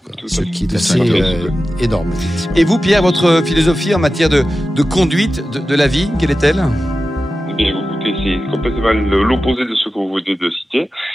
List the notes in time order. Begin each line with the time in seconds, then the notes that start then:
0.32 F1 D#3 F3
0.46 F3
0.61 F1 F3 C4
0.76 G#3
0.90 F3
1.05 F3
1.19 D#1 G#3
1.34 F4
1.48 F1 D#3
1.59 G#4
2.07 F3
2.21 F2 F3
2.36 F3
2.50 F1 G#3
2.65 F3
2.79 F3
2.94 F1 G#3
3.23 D#3
3.52 D#1
3.81 F3
3.96 F2 F3
4.11 F3
4.25 C2 G#3
4.39 F3
4.54 D#1 F3
4.69 G#3
4.83 F1
4.98 C2 D3
5.27 C2 E4
5.42 G4
5.56 E3
5.70 E3
5.85 G1 E3
6.00 G3
6.14 C2 E3
6.29 E3
6.43 G3
6.72 D3
6.87 G1
7.16 C2
7.31 E3
7.45 E3
7.60 C2 E3
7.74 G3
7.89 E3
8.04 E3
8.18 G1 G3
8.47 D3
8.62 G1
8.76 G1
8.91 C2
9.06 E2
9.20 G3
9.35 E3
9.49 E3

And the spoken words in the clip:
quoi. Ce qui est assez euh, énorme, effectivement. Et vous, Pierre, votre philosophie en matière de, de conduite de, de la vigne, quelle est-elle? Eh bien, écoutez, c'est complètement l'opposé de ce que vous venez de citer.